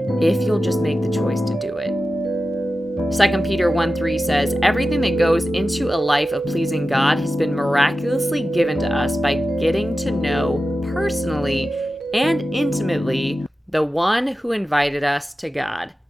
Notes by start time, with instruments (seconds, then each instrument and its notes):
0.07 tine electric piano A2 G3 B3 C4 E4, vibraphone B4
0.45 vibraphone A4
0.64 tine electric piano A2 G3 B3 C4 E4
1.13 tine electric piano A2 G3 A3 C4 E4
1.18 vibraphone C5
1.53 vibraphone D5
1.86 tine electric piano G3 B3 D4 E4
2.25 vibraphone B4
2.96 tine electric piano D2 F3 A3 C4 E4, vibraphone D5
3.70 vibraphone C5
4.27 tine electric piano D2 F3 A3 C4 F4
4.43 vibraphone B4
4.76 tine electric piano D2 F3 A3 C4 D4
4.86 tine electric piano E4
5.15 vibraphone A4
5.87 vibraphone B4
6.44 tine electric piano D3 G3 B3 C#4 E4
6.94 tine electric piano D3 G3 B3 C#4 D#4
7.03 tine electric piano E4
8.04 vibraphone B4
8.75 tine electric piano D2 F3 A3 C4 E4, vibraphone D5
9.48 vibraphone C5
10.05 tine electric piano D2 F3 A3 C4 E4
10.14 vibraphone B4
10.20 vibraphone A4
10.50 vibraphone A#4
10.55 tine electric piano D2 F3 A3 C4 E4, vibraphone B4
10.93 vibraphone C5
11.64 vibraphone C#5
12.00 vibraphone B4
12.23 tine electric piano D3 G3 B3 C#4 E4
12.70 tine electric piano D3 G3 B3 C#4 E4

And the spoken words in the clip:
if you'll just make the choice to do it. 2 Peter 1 3 says, Everything that goes into a life of pleasing God has been miraculously given to us by getting to know personally and intimately the one who invited us to God,